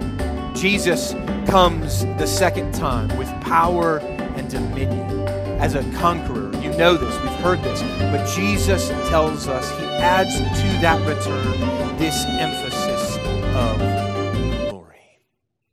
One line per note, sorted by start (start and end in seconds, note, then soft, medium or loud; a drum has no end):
0.00 0.18 G1 medium
0.00 0.18 F3 soft
0.00 0.18 A#3 soft
0.00 0.18 D4 medium
0.00 0.19 G4 soft
0.00 0.18 A4 medium
0.00 high conga medium
0.00 maracas medium
0.18 0.45 D2 medium
0.18 0.72 D3 medium
0.18 0.73 A3 medium
0.18 0.73 C4 medium
0.18 0.36 D4 medium
0.18 0.72 F#4 medium
0.18 high bongo medium
0.18 high conga soft
0.18 maracas medium
0.37 0.72 F#4 medium
0.37 high bongo soft
0.37 high conga soft
0.37 maracas soft
0.46 0.72 D3 medium
0.55 high bongo medium
0.55 high conga medium
0.55 maracas soft
0.73 1.16 D2 medium
0.73 0.91 A3 soft
0.73 0.91 C4 medium
0.73 0.91 F#4 medium
0.73 1.09 D5 medium
0.73 high conga loud
0.73 maracas medium
0.92 muted nylon-string guitar stroke medium
0.92 high bongo medium
0.92 high conga medium
0.92 maracas medium
1.04 high conga medium
1.09 1.26 A3 medium
1.09 1.27 C4 medium
1.09 1.27 F#4 medium
1.09 1.27 A4 medium
1.09 high bongo soft
1.09 maracas soft
1.15 1.27 D2 medium
1.15 low conga medium
1.27 1.44 C2 medium
1.27 1.62 D3 soft
1.27 1.63 A3 soft
1.27 1.64 C4 soft
1.27 1.45 D4 medium
1.27 1.64 F#4 soft
1.27 high bongo medium
1.27 low bongo medium
1.27 low conga loud
1.27 maracas soft
1.39 low conga medium
1.45 1.62 A1 medium
1.45 high bongo soft
1.45 maracas medium
1.52 low conga loud
1.63 1.90 G1 medium
1.63 2.18 D3 medium
1.63 2.18 F3 medium
1.63 2.18 A#3 medium
1.63 2.18 D4 medium
1.63 2.17 G4 medium
1.63 high bongo medium
1.63 high conga soft
1.63 maracas medium
1.82 2.00 D5 medium
1.82 high conga soft
1.82 maracas soft
1.91 2.17 G2 medium
2.00 2.18 G4 medium
2.00 high bongo medium
2.00 high conga medium
2.00 maracas soft
2.18 2.62 G1 medium
2.18 2.36 F3 medium
2.18 2.36 A#3 medium
2.18 2.36 D4 medium
2.18 2.36 G4 medium
2.18 2.53 D5 medium
2.18 high conga soft
2.18 maracas medium
2.36 muted nylon-string guitar stroke medium
2.36 high bongo medium
2.36 high conga soft
2.36 maracas medium
2.54 2.72 F3 medium
2.54 2.72 A#3 medium
2.54 2.73 D4 medium
2.54 2.90 F4 medium
2.54 2.72 G4 medium
2.54 high conga soft
2.54 maracas soft
2.64 2.81 G1 medium
2.73 3.09 F3 soft
2.73 3.09 A#3 soft
2.73 3.09 D4 soft
2.73 3.09 G4 soft
2.73 high bongo medium
2.73 low bongo medium
2.73 high conga medium
2.73 maracas soft
2.82 2.90 G1 medium
2.90 3.08 G1 medium
2.90 3.09 A4 medium
2.90 high conga medium
2.90 maracas medium
3.09 3.35 D2 medium
3.09 3.63 D3 medium
3.09 3.63 A3 medium
3.09 3.63 C4 medium
3.09 3.27 D4 medium
3.09 3.63 F#4 medium
3.09 high bongo medium
3.09 high conga soft
3.09 maracas medium
3.27 3.63 F#4 medium
3.27 high bongo soft
3.27 high conga soft
3.27 maracas soft
3.36 3.62 D3 medium
3.46 high bongo medium
3.46 high conga medium
3.46 maracas soft
3.63 4.07 D2 medium
3.63 3.82 A3 medium
3.63 3.82 C4 medium
3.63 3.82 F#4 medium
3.63 3.99 D5 medium
3.63 high conga medium
3.63 maracas medium
3.82 muted nylon-string guitar stroke medium
3.82 high bongo medium
3.82 high conga soft
3.82 maracas medium
4.00 4.18 A3 medium
4.00 4.18 C4 medium
4.00 4.18 F#4 medium
4.00 4.18 A4 medium
4.00 high bongo soft
4.00 high conga soft
4.00 maracas soft
4.10 4.27 D2 medium
4.18 4.54 D3 soft
4.18 4.54 A3 soft
4.18 4.55 C4 soft
4.18 4.36 D4 medium
4.18 4.55 F#4 medium
4.18 high bongo medium
4.18 low bongo medium
4.18 high conga medium
4.18 maracas soft
4.27 4.36 D2 medium
4.36 4.54 D2 medium
4.36 high bongo soft
4.36 high conga medium
4.36 maracas medium
4.55 4.81 G1 medium
4.55 5.08 D3 medium
4.55 5.09 F3 medium
4.55 5.09 A#3 medium
4.55 5.09 D4 medium
4.55 5.08 G4 medium
4.55 high bongo medium
4.55 high conga soft
4.55 maracas medium
4.73 4.90 D5 medium
4.73 high conga soft
4.73 maracas soft
4.82 5.08 G2 medium
4.91 5.08 G4 medium
4.91 high bongo medium
4.91 high conga medium
4.91 maracas soft
5.09 5.52 G1 loud
5.09 5.26 F3 medium
5.09 5.26 A#3 medium
5.09 5.26 D4 medium
5.09 5.26 G4 medium
5.09 5.44 D5 medium
5.09 high conga soft
5.09 maracas medium
5.27 muted nylon-string guitar stroke medium
5.27 high bongo medium
5.27 high conga soft
5.27 maracas medium
5.45 5.62 F3 medium
5.45 5.63 A#3 medium
5.45 5.63 D4 medium
5.45 5.80 F4 medium
5.45 5.63 G4 medium
5.45 high conga soft
5.45 maracas soft
5.54 5.71 G1 loud
5.63 5.99 F3 soft
5.63 5.99 A#3 soft
5.63 5.99 D4 medium
5.63 6.00 G4 medium
5.63 high bongo medium
5.63 low bongo medium
5.63 high conga medium
5.63 maracas soft
5.73 5.80 G1 medium
5.81 5.98 C2 medium
5.81 5.99 A4 medium
5.81 high conga medium
5.81 maracas medium
5.99 6.25 D2 medium
5.99 6.53 D3 medium
5.99 6.54 A3 medium
5.99 6.54 C4 medium
5.99 6.17 D4 medium
5.99 6.53 F#4 medium
5.99 high bongo medium
5.99 high conga soft
5.99 maracas medium
6.17 6.53 F#4 medium
6.17 high bongo soft
6.17 high conga soft
6.17 maracas soft
6.26 6.52 D3 medium
6.35 high bongo medium
6.35 high conga medium
6.35 maracas soft
6.53 6.97 D2 loud
6.53 6.71 A3 medium
6.53 6.72 C4 medium
6.53 6.71 F#4 medium
6.53 6.89 D5 medium
6.53 high bongo loud
6.53 high conga medium
6.53 maracas medium
6.66 high bongo loud
6.71 muted nylon-string guitar stroke medium
6.71 high conga soft
6.71 maracas medium
6.78 high bongo medium
6.90 7.08 A3 medium
6.90 7.08 C4 medium
6.90 7.08 F#4 medium
6.90 7.08 A4 medium
6.90 7.29 D5 loud
6.90 high bongo medium
6.90 high conga soft
6.90 maracas soft
6.99 7.16 D2 loud
6.99 low bongo medium
7.08 7.43 D3 soft
7.08 7.44 A3 soft
7.08 7.44 C4 medium
7.08 7.26 D4 medium
7.08 7.45 F#4 medium
7.08 high conga medium
7.08 maracas soft
7.17 7.25 D2 medium
7.25 7.43 D2 medium
7.25 7.44 G4 medium
7.25 7.63 C5 loud
7.25 maracas medium
7.39 low bongo medium
7.44 7.61 G1 loud
7.44 7.98 D3 medium
7.44 7.99 F3 medium
7.44 7.99 A#3 medium
7.44 7.99 D4 medium
7.44 7.98 G4 medium
7.44 cowbell loud
7.44 high conga soft
7.44 maracas medium
7.63 7.97 G1 loud
7.63 7.81 D4 medium
7.63 7.71 D#5 loud
7.63 high conga soft
7.63 maracas soft
7.70 7.79 D5 medium
7.77 7.99 F4 medium
7.77 8.02 D#5 loud
7.77 cowbell medium
7.77 high conga loud
7.82 maracas medium
7.99 8.50 G2 medium
7.99 8.17 F3 medium
7.99 8.17 A#3 medium
7.99 8.17 D4 medium
7.99 8.34 D4 medium
7.99 8.17 G4 medium
7.99 8.21 F5 loud
7.99 high conga soft
7.99 low conga medium
7.99 maracas soft
8.18 8.57 D5 loud
8.18 muted nylon-string guitar stroke medium
8.18 cowbell loud
8.18 high conga soft
8.18 low conga medium
8.18 maracas medium
8.35 8.53 F3 medium
8.35 8.53 A#3 medium
8.35 8.53 D4 medium
8.35 8.70 F4 medium
8.35 8.53 G4 medium
8.35 high conga soft
8.35 maracas soft
8.53 8.70 F1 loud
8.53 8.89 F3 medium
8.53 8.89 A#3 soft
8.53 8.90 D4 medium
8.53 8.90 G4 medium
8.53 8.91 C5 loud
8.53 cowbell medium
8.53 high conga medium
8.53 maracas medium
8.71 8.89 D5 medium
8.71 cowbell medium
8.71 high conga medium
8.71 maracas soft
8.89 9.07 D2 medium
8.89 9.44 D3 medium
8.89 9.44 A3 medium
8.89 9.44 C4 medium
8.89 9.07 D4 medium
8.89 9.43 F#4 medium
8.89 9.25 D5 loud
8.89 cowbell loud
8.89 high conga soft
8.89 maracas medium
9.07 9.42 D2 loud
9.07 9.43 A4 medium
9.07 high conga soft
9.07 maracas soft
9.26 cowbell medium
9.26 high conga loud
9.26 maracas medium
9.44 9.96 D3 medium
9.44 9.62 A3 medium
9.44 9.62 C4 medium
9.44 9.79 F#4 medium
9.44 9.62 F#4 medium
9.44 9.85 D5 loud
9.44 maracas soft
9.63 muted nylon-string guitar stroke medium
9.63 cowbell loud
9.63 high conga soft
9.63 maracas medium
9.80 9.98 A3 medium
9.80 9.98 C4 medium
9.80 9.98 F#4 medium
9.80 10.15 D5 medium
9.80 10.20 F#5 loud
9.80 high conga soft
9.80 maracas soft
9.98 10.16 G#1 loud
9.98 10.33 D3 soft
9.98 10.34 A3 soft
9.98 10.35 C4 soft
9.98 10.35 F#4 medium
9.98 cowbell medium
9.98 high conga medium
9.98 maracas medium
10.16 10.45 G5 loud
10.16 high conga medium
10.16 maracas soft
10.34 10.52 G1 loud
10.34 10.88 D3 medium
10.34 10.88 F3 medium
10.34 10.89 A#3 medium
10.34 10.89 D4 medium
10.34 10.88 G4 medium
10.34 cowbell loud
10.34 high conga soft
10.34 maracas medium
10.46 10.55 A5 medium
10.53 10.87 G1 loud
10.53 10.70 D4 medium
10.53 10.92 G5 loud
10.53 high conga soft
10.53 maracas soft
10.70 10.88 F4 medium
10.70 cowbell medium
10.70 high conga loud
10.70 maracas medium
10.89 11.41 G2 medium
10.89 11.06 F3 medium
10.89 11.06 A#3 medium
10.89 11.24 D4 medium
10.89 11.06 D4 medium
10.89 11.06 G4 medium
10.89 11.29 D5 loud
10.89 high conga soft
10.89 low conga medium
10.89 maracas soft
11.07 muted nylon-string guitar stroke medium
11.07 cowbell loud
11.07 high conga soft
11.07 low conga medium
11.07 maracas medium
11.25 11.42 F3 medium
11.25 11.42 A#3 medium
11.25 11.43 D4 medium
11.25 11.60 F4 medium
11.25 11.43 G4 medium
11.25 11.66 C5 loud
11.25 high conga soft
11.25 maracas soft
11.43 11.61 F1 loud
11.43 11.79 F3 soft
11.43 11.79 A#3 soft
11.43 11.79 D4 medium
11.43 11.79 G4 medium
11.43 cowbell medium
11.43 high conga medium
11.43 maracas medium
11.61 11.81 A#4 loud
11.61 11.79 D5 medium
11.61 cowbell medium
11.61 high conga medium
11.61 maracas soft
11.79 11.97 D2 loud
11.79 12.33 D3 medium
11.79 12.34 A3 medium
11.79 12.34 C4 medium
11.79 11.97 D4 medium
11.79 12.33 F#4 medium
11.79 11.90 D5 loud
11.79 cowbell loud
11.79 high conga soft
11.79 maracas medium
11.97 12.32 D2 loud
11.97 12.33 A4 medium
11.97 12.74 F#5 loud
11.97 high conga soft
11.97 maracas soft
12.16 cowbell medium
12.16 high conga medium
12.16 maracas medium
12.28 high conga medium
12.34 12.86 D3 medium
12.34 12.52 A3 medium
12.34 12.52 C4 medium
12.34 12.69 F#4 medium
12.34 12.52 F#4 medium
12.34 maracas soft
12.52 muted nylon-string guitar stroke medium
12.52 cowbell loud
12.52 maracas medium
12.70 12.88 A3 medium
12.70 12.88 C4 medium
12.70 12.88 F#4 medium
12.70 13.06 D5 medium
12.70 13.07 D5 loud
12.70 maracas soft
12.76 low conga medium
12.88 13.05 C2 medium
12.88 13.23 D3 soft
12.88 13.24 A3 medium
12.88 13.24 C4 medium
12.88 cowbell medium
12.88 maracas medium
13.01 low conga loud
13.06 13.23 A1 medium
13.06 13.41 C5 loud
13.06 maracas soft
13.13 low conga medium
13.25 13.42 G1 loud
13.25 13.78 D3 medium
13.25 13.78 F3 medium
13.25 13.79 A#3 medium
13.25 13.78 G4 medium
13.25 cowbell loud
13.25 high conga soft
13.25 maracas medium
13.42 13.77 G1 loud
13.42 13.60 D4 medium
13.42 13.78 D#5 loud
13.42 high conga soft
13.42 maracas soft
13.61 13.78 F4 medium
13.61 cowbell medium
13.61 high conga loud
13.61 maracas medium
13.79 14.31 G2 medium
13.79 13.96 F3 medium
13.79 13.97 A#3 medium
13.79 14.14 D4 medium
13.79 13.97 D4 medium
13.79 13.97 G4 medium
13.79 14.01 F5 loud
13.79 high conga soft
13.79 low conga medium
13.79 maracas soft
13.97 14.37 D5 loud
13.97 muted nylon-string guitar stroke medium
13.97 cowbell loud
13.97 high conga soft
13.97 maracas medium
14.15 14.32 F3 medium
14.15 14.33 A#3 medium
14.15 14.33 D4 medium
14.15 14.50 F4 medium
14.15 14.33 G4 medium
14.15 maracas soft
14.33 14.51 A1 loud
14.33 14.69 F3 soft
14.33 14.69 A#3 soft
14.33 14.69 D4 medium
14.33 14.69 G4 medium
14.33 14.72 C5 loud
14.33 cowbell medium
14.33 high conga medium
14.33 maracas medium
14.52 14.69 D5 medium
14.52 cowbell medium
14.52 high conga medium
14.52 maracas soft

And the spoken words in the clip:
Jesus comes the second time with power and dominion as a conqueror. You know this, we've heard this. But Jesus tells us, he adds to that return this emphasis of glory.